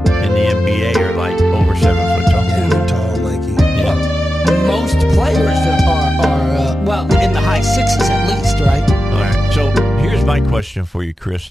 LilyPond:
<<
  \new Staff \with { instrumentName = "Violin section" } { \time 4/4 \key g \minor \tempo 4 = 68 d''16 c''8. bes'16 a'8. f''4. r8 | ees''16 d''8. c''16 bes'8. g''4. r8 | f''16 ees''16 f''8 g''8 f''8 d''4. r8 | }
  \new Staff \with { instrumentName = "Grand piano" } { \time 4/4 \key g \minor <a f' c''>4 <a f' g'>4 <a f' a'>4 <a f' c''>4 | <c' ees' d''>4 <c' ees' d''>4 <c' ees' d''>4 <c' ees' f''>4 | <g f' bes'>4 <g f' bes'>4 <g f' g'>4 <g f' bes'>4 | }
  \new Staff \with { instrumentName = "Grand piano" } { \clef bass \time 4/4 \key g \minor r1 | ees4. r2 r8 | g,4. r2 r8 | }
  \new Staff \with { instrumentName = "Steel-string acoustic guitar" } { \time 4/4 \key g \minor <f c' f' a'>4 <f c' f' a'>4 <f c' f' a'>4 <f c' f' a'>8 <c' f' a'>8 | <ees g c' d' g'>8 <c' d' g'>8 <g c' d' g'>4 <ees g c' d' g'>4 <g c' d' g'>8 <c' d' g'>8 | <g, d f bes d' g'>8 <f bes d' g'>8 <f bes d' g'>4 <g, d f bes d' g'>4 <f bes d' g'>8 <f bes d' g'>8 | }
  \new Staff \with { instrumentName = "Fretless electric bass" } { \clef bass \time 4/4 \key g \minor f,4. f,4 f,4 d,8 | ees,4. ees,4 ees,4. | g,,4. g,,4 g,,4 c,8 | }
  \new DrumStaff \with { instrumentName = "Drums" } \drummode { \time 4/4 <hh bd>8 hh8 <hh ss>8 hh16 bd16 <hh bd>8 <hh bd>16 hh16 <hh ss>8 hh8 | <hh bd>8 hh8 <hh ss>8 hh16 bd16 hh8 <hh bd>16 hh16 <hh ss>8 hh8 | <hh bd>16 hh16 hh8 <hh ss>8 hh16 bd16 <hh bd>8 hh8 <hh ss>8 hh8 | }
>>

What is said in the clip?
in the NBA are like over seven foot tall. Yeah, big, tall, and lanky. Yeah. Well, most players are are, are uh, well in the high sixes at least, right? All right. So here's my question for you, Chris.